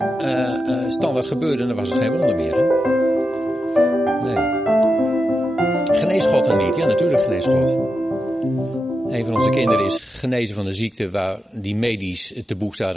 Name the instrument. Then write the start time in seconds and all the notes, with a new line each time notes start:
grand piano
0.01 G3 G5
0.19 E4
0.35 C4
0.51 E4
0.67 C4
0.84 E4
1.00 G3
1.15 G4
1.32 B3
1.47 G4
1.62 B3
1.78 G4
1.91 C4 C5
2.09 G4
2.22 E4 D5
2.39 G4
2.53 E4 C5
2.70 G4 B4
2.85 C4 C5
3.01 E4
3.16 G4
3.32 E4
3.47 G4
3.62 E4
3.76 B3 D5
3.92 G4
4.07 D4 G5
4.23 G4
4.36 D4 F5
4.53 G4
4.66 A3 E5
4.83 E4
4.98 C4
5.13 E4
5.29 C4
5.44 E4
5.58 F3 F5
5.74 D4
5.89 A3 D5
6.06 D4
6.20 A3 C5
6.36 D4
6.50 G3 B4
6.68 F4
6.82 G3 C5
6.99 F4
7.14 G3 D5
7.30 F4
7.44 C3 C5
7.63 E4
7.78 G3
7.95 E4
8.11 G3
8.27 E4
8.43 C3
8.58 G3
8.73 C4
8.89 E4
9.05 G3
9.21 E4
9.36 C3 C5 C6
9.53 E4
9.67 G3 D5 D6
9.84 E4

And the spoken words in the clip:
uh, uh, standaard gebeurde, dan was het geen wonder meer. Hè? Nee. Genees God dan niet? Ja, natuurlijk genees God. Een van onze kinderen is genezen van een ziekte waar die medisch te boek staat